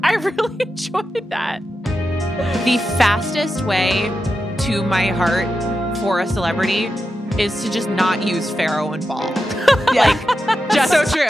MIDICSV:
0, 0, Header, 1, 6, 480
1, 0, Start_track
1, 0, Key_signature, -4, "minor"
1, 0, Tempo, 681818
1, 1309, Time_signature, 4, 2, 24, 8
1, 7838, End_track
2, 0, Start_track
2, 0, Title_t, "String section"
2, 0, Program_c, 0, 48
2, 1299, Note_on_c, 0, 53, 102
2, 1303, Note_on_c, 0, 60, 93
2, 1305, Note_on_c, 0, 67, 91
2, 1309, Note_on_c, 0, 68, 97
2, 1313, Note_on_c, 0, 75, 115
2, 2520, Note_off_c, 0, 53, 0
2, 2522, Note_off_c, 0, 60, 0
2, 2523, Note_off_c, 0, 67, 0
2, 2525, Note_off_c, 0, 68, 0
2, 2527, Note_off_c, 0, 75, 0
2, 2640, Note_on_c, 0, 53, 92
2, 2644, Note_on_c, 0, 60, 85
2, 2647, Note_on_c, 0, 67, 84
2, 2650, Note_on_c, 0, 68, 84
2, 2654, Note_on_c, 0, 75, 106
2, 2963, Note_off_c, 0, 53, 0
2, 2964, Note_off_c, 0, 60, 0
2, 2966, Note_off_c, 0, 67, 0
2, 2968, Note_off_c, 0, 68, 0
2, 2970, Note_off_c, 0, 75, 0
2, 2983, Note_on_c, 0, 53, 76
2, 2987, Note_on_c, 0, 60, 73
2, 2990, Note_on_c, 0, 67, 73
2, 2993, Note_on_c, 0, 68, 73
2, 2996, Note_on_c, 0, 75, 87
2, 3209, Note_off_c, 0, 53, 0
2, 3211, Note_off_c, 0, 60, 0
2, 3212, Note_off_c, 0, 67, 0
2, 3214, Note_off_c, 0, 68, 0
2, 3215, Note_off_c, 0, 75, 0
2, 3219, Note_on_c, 0, 46, 106
2, 3221, Note_on_c, 0, 58, 104
2, 3225, Note_on_c, 0, 61, 96
2, 3228, Note_on_c, 0, 68, 95
2, 3232, Note_on_c, 0, 72, 110
2, 4440, Note_off_c, 0, 46, 0
2, 4441, Note_off_c, 0, 58, 0
2, 4443, Note_off_c, 0, 61, 0
2, 4444, Note_off_c, 0, 68, 0
2, 4447, Note_off_c, 0, 72, 0
2, 4552, Note_on_c, 0, 46, 92
2, 4556, Note_on_c, 0, 58, 92
2, 4559, Note_on_c, 0, 61, 82
2, 4563, Note_on_c, 0, 68, 92
2, 4566, Note_on_c, 0, 72, 107
2, 4879, Note_off_c, 0, 46, 0
2, 4881, Note_off_c, 0, 58, 0
2, 4882, Note_off_c, 0, 61, 0
2, 4884, Note_off_c, 0, 68, 0
2, 4886, Note_off_c, 0, 72, 0
2, 5137, Note_on_c, 0, 49, 108
2, 5140, Note_on_c, 0, 56, 97
2, 5144, Note_on_c, 0, 63, 96
2, 5147, Note_on_c, 0, 65, 97
2, 5150, Note_on_c, 0, 72, 106
2, 6359, Note_off_c, 0, 49, 0
2, 6360, Note_off_c, 0, 56, 0
2, 6362, Note_off_c, 0, 63, 0
2, 6364, Note_off_c, 0, 65, 0
2, 6365, Note_off_c, 0, 72, 0
2, 6471, Note_on_c, 0, 49, 96
2, 6475, Note_on_c, 0, 56, 86
2, 6478, Note_on_c, 0, 63, 90
2, 6482, Note_on_c, 0, 65, 90
2, 6485, Note_on_c, 0, 72, 108
2, 6798, Note_off_c, 0, 49, 0
2, 6800, Note_off_c, 0, 56, 0
2, 6801, Note_off_c, 0, 63, 0
2, 6803, Note_off_c, 0, 65, 0
2, 6805, Note_off_c, 0, 72, 0
2, 6823, Note_on_c, 0, 49, 80
2, 6826, Note_on_c, 0, 56, 74
2, 6830, Note_on_c, 0, 63, 71
2, 6833, Note_on_c, 0, 65, 66
2, 6837, Note_on_c, 0, 72, 90
2, 7049, Note_off_c, 0, 49, 0
2, 7051, Note_off_c, 0, 56, 0
2, 7052, Note_off_c, 0, 63, 0
2, 7054, Note_off_c, 0, 65, 0
2, 7056, Note_off_c, 0, 72, 0
2, 7061, Note_on_c, 0, 51, 102
2, 7065, Note_on_c, 0, 63, 85
2, 7069, Note_on_c, 0, 67, 90
2, 7071, Note_on_c, 0, 70, 87
2, 7075, Note_on_c, 0, 72, 112
2, 7838, Note_off_c, 0, 51, 0
2, 7838, Note_off_c, 0, 63, 0
2, 7838, Note_off_c, 0, 67, 0
2, 7838, Note_off_c, 0, 70, 0
2, 7838, Note_off_c, 0, 72, 0
2, 7838, End_track
3, 0, Start_track
3, 0, Title_t, "Tenor saxophone"
3, 0, Program_c, 1, 66
3, 1316, Note_on_c, 1, 63, 98
3, 1529, Note_off_c, 1, 63, 0
3, 1552, Note_on_c, 1, 65, 90
3, 2242, Note_off_c, 1, 65, 0
3, 2273, Note_on_c, 1, 63, 86
3, 2487, Note_off_c, 1, 63, 0
3, 2496, Note_on_c, 1, 60, 86
3, 2718, Note_off_c, 1, 60, 0
3, 2745, Note_on_c, 1, 58, 89
3, 2963, Note_off_c, 1, 58, 0
3, 3230, Note_on_c, 1, 61, 102
3, 3446, Note_off_c, 1, 61, 0
3, 3476, Note_on_c, 1, 65, 100
3, 4645, Note_off_c, 1, 65, 0
3, 7838, End_track
4, 0, Start_track
4, 0, Title_t, "Analog synth pad"
4, 0, Program_c, 2, 89
4, 0, Note_on_c, 2, 51, 94
4, 0, Note_on_c, 2, 53, 78
4, 0, Note_on_c, 2, 56, 76
4, 0, Note_on_c, 2, 60, 86
4, 0, Note_on_c, 2, 65, 98
4, 1279, Note_off_c, 2, 53, 0
4, 1279, Note_off_c, 2, 56, 0
4, 1279, Note_off_c, 2, 65, 0
4, 1287, Note_off_c, 2, 60, 0
4, 1288, Note_off_c, 2, 51, 0
4, 1314, Note_on_c, 2, 56, 80
4, 1315, Note_on_c, 2, 53, 77
4, 1315, Note_on_c, 2, 65, 94
4, 1316, Note_on_c, 2, 51, 85
4, 1316, Note_on_c, 2, 60, 75
4, 3213, Note_off_c, 2, 51, 0
4, 3213, Note_off_c, 2, 60, 0
4, 3239, Note_on_c, 2, 49, 80
4, 3240, Note_on_c, 2, 58, 83
4, 5135, Note_off_c, 2, 58, 0
4, 5157, Note_on_c, 2, 60, 83
4, 7044, Note_off_c, 2, 53, 0
4, 7044, Note_off_c, 2, 56, 0
4, 7044, Note_off_c, 2, 65, 0
4, 7046, Note_off_c, 2, 49, 0
4, 7054, Note_off_c, 2, 60, 0
4, 7061, Note_on_c, 2, 48, 86
4, 7061, Note_on_c, 2, 51, 81
4, 7062, Note_on_c, 2, 55, 84
4, 7062, Note_on_c, 2, 58, 85
4, 7062, Note_on_c, 2, 63, 98
4, 7838, Note_off_c, 2, 48, 0
4, 7838, Note_off_c, 2, 51, 0
4, 7838, Note_off_c, 2, 55, 0
4, 7838, Note_off_c, 2, 58, 0
4, 7838, Note_off_c, 2, 63, 0
4, 7838, End_track
5, 0, Start_track
5, 0, Title_t, "Upright bass"
5, 0, Program_c, 3, 32
5, 1311, Note_on_c, 3, 29, 105
5, 1598, Note_off_c, 3, 29, 0
5, 1684, Note_on_c, 3, 29, 88
5, 1766, Note_off_c, 3, 29, 0
5, 2032, Note_on_c, 3, 29, 98
5, 2216, Note_off_c, 3, 29, 0
5, 2512, Note_on_c, 3, 32, 91
5, 2697, Note_off_c, 3, 32, 0
5, 2752, Note_on_c, 3, 32, 97
5, 2936, Note_off_c, 3, 32, 0
5, 3001, Note_on_c, 3, 32, 97
5, 3182, Note_off_c, 3, 32, 0
5, 3232, Note_on_c, 3, 34, 106
5, 4163, Note_off_c, 3, 34, 0
5, 4439, Note_on_c, 3, 32, 90
5, 4620, Note_off_c, 3, 32, 0
5, 7838, End_track
6, 0, Start_track
6, 0, Title_t, "Drums"
6, 1309, Note_on_c, 9, 42, 97
6, 1310, Note_on_c, 9, 36, 123
6, 1379, Note_off_c, 9, 42, 0
6, 1380, Note_off_c, 9, 36, 0
6, 1549, Note_on_c, 9, 82, 47
6, 1620, Note_off_c, 9, 82, 0
6, 1783, Note_on_c, 9, 54, 70
6, 1788, Note_on_c, 9, 42, 81
6, 1794, Note_on_c, 9, 38, 117
6, 1798, Note_on_c, 9, 37, 90
6, 1854, Note_off_c, 9, 54, 0
6, 1858, Note_off_c, 9, 42, 0
6, 1864, Note_off_c, 9, 38, 0
6, 1869, Note_off_c, 9, 37, 0
6, 2028, Note_on_c, 9, 82, 53
6, 2098, Note_off_c, 9, 82, 0
6, 2270, Note_on_c, 9, 42, 91
6, 2341, Note_off_c, 9, 42, 0
6, 2506, Note_on_c, 9, 82, 51
6, 2576, Note_off_c, 9, 82, 0
6, 2750, Note_on_c, 9, 42, 65
6, 2751, Note_on_c, 9, 54, 73
6, 2753, Note_on_c, 9, 38, 104
6, 2757, Note_on_c, 9, 37, 85
6, 2820, Note_off_c, 9, 42, 0
6, 2822, Note_off_c, 9, 54, 0
6, 2823, Note_off_c, 9, 38, 0
6, 2828, Note_off_c, 9, 37, 0
6, 2986, Note_on_c, 9, 82, 50
6, 2999, Note_on_c, 9, 36, 90
6, 3056, Note_off_c, 9, 82, 0
6, 3069, Note_off_c, 9, 36, 0
6, 3230, Note_on_c, 9, 36, 118
6, 3230, Note_on_c, 9, 42, 101
6, 3301, Note_off_c, 9, 36, 0
6, 3301, Note_off_c, 9, 42, 0
6, 3469, Note_on_c, 9, 82, 47
6, 3539, Note_off_c, 9, 82, 0
6, 3704, Note_on_c, 9, 54, 70
6, 3708, Note_on_c, 9, 42, 84
6, 3713, Note_on_c, 9, 38, 118
6, 3718, Note_on_c, 9, 37, 92
6, 3774, Note_off_c, 9, 54, 0
6, 3778, Note_off_c, 9, 42, 0
6, 3784, Note_off_c, 9, 38, 0
6, 3788, Note_off_c, 9, 37, 0
6, 3946, Note_on_c, 9, 82, 57
6, 4017, Note_off_c, 9, 82, 0
6, 4189, Note_on_c, 9, 42, 93
6, 4260, Note_off_c, 9, 42, 0
6, 4424, Note_on_c, 9, 82, 54
6, 4436, Note_on_c, 9, 36, 101
6, 4495, Note_off_c, 9, 82, 0
6, 4506, Note_off_c, 9, 36, 0
6, 4669, Note_on_c, 9, 42, 65
6, 4672, Note_on_c, 9, 38, 108
6, 4672, Note_on_c, 9, 54, 76
6, 4676, Note_on_c, 9, 37, 87
6, 4739, Note_off_c, 9, 42, 0
6, 4742, Note_off_c, 9, 38, 0
6, 4742, Note_off_c, 9, 54, 0
6, 4747, Note_off_c, 9, 37, 0
6, 4906, Note_on_c, 9, 82, 54
6, 4976, Note_off_c, 9, 82, 0
6, 5150, Note_on_c, 9, 36, 119
6, 5151, Note_on_c, 9, 42, 101
6, 5221, Note_off_c, 9, 36, 0
6, 5221, Note_off_c, 9, 42, 0
6, 5389, Note_on_c, 9, 82, 46
6, 5460, Note_off_c, 9, 82, 0
6, 5624, Note_on_c, 9, 54, 70
6, 5627, Note_on_c, 9, 42, 84
6, 5633, Note_on_c, 9, 38, 119
6, 5638, Note_on_c, 9, 37, 94
6, 5694, Note_off_c, 9, 54, 0
6, 5698, Note_off_c, 9, 42, 0
6, 5703, Note_off_c, 9, 38, 0
6, 5708, Note_off_c, 9, 37, 0
6, 5867, Note_on_c, 9, 82, 57
6, 5937, Note_off_c, 9, 82, 0
6, 6110, Note_on_c, 9, 42, 92
6, 6181, Note_off_c, 9, 42, 0
6, 6345, Note_on_c, 9, 82, 52
6, 6415, Note_off_c, 9, 82, 0
6, 6589, Note_on_c, 9, 42, 64
6, 6591, Note_on_c, 9, 38, 102
6, 6591, Note_on_c, 9, 54, 74
6, 6596, Note_on_c, 9, 37, 82
6, 6659, Note_off_c, 9, 42, 0
6, 6661, Note_off_c, 9, 38, 0
6, 6661, Note_off_c, 9, 54, 0
6, 6666, Note_off_c, 9, 37, 0
6, 6824, Note_on_c, 9, 82, 54
6, 6838, Note_on_c, 9, 36, 92
6, 6894, Note_off_c, 9, 82, 0
6, 6908, Note_off_c, 9, 36, 0
6, 7068, Note_on_c, 9, 42, 98
6, 7069, Note_on_c, 9, 36, 120
6, 7139, Note_off_c, 9, 42, 0
6, 7140, Note_off_c, 9, 36, 0
6, 7307, Note_on_c, 9, 82, 50
6, 7377, Note_off_c, 9, 82, 0
6, 7544, Note_on_c, 9, 54, 70
6, 7546, Note_on_c, 9, 42, 79
6, 7552, Note_on_c, 9, 38, 119
6, 7557, Note_on_c, 9, 37, 96
6, 7614, Note_off_c, 9, 54, 0
6, 7617, Note_off_c, 9, 42, 0
6, 7622, Note_off_c, 9, 38, 0
6, 7627, Note_off_c, 9, 37, 0
6, 7785, Note_on_c, 9, 82, 54
6, 7791, Note_on_c, 9, 36, 88
6, 7838, Note_off_c, 9, 36, 0
6, 7838, Note_off_c, 9, 82, 0
6, 7838, End_track
0, 0, End_of_file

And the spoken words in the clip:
I really enjoyed that. the fastest way to my heart for a celebrity is to just not use Farrow and Ball. Yeah. Just So true.